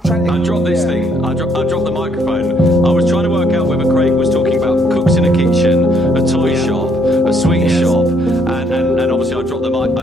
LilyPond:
\new Staff \with { instrumentName = "Grand piano" } { \time 3/4 \key f \minor \tempo 4 = 73 f,16 c'16 bes16 c'16 aes16 c16 c'16 g'16 aes16 g'16 c'16 aes16 | f,16 c'16 bes16 c'16 aes16 c16 c'16 g'16 aes16 g'16 c'16 aes16 | f,16 c'16 bes16 c'16 aes16 c16 c'16 g'16 aes16 g'16 c'16 aes16 | f,16 c'16 bes16 c'16 bes16 f16 c'16 g'16 bes16 g'16 c'16 bes16 | }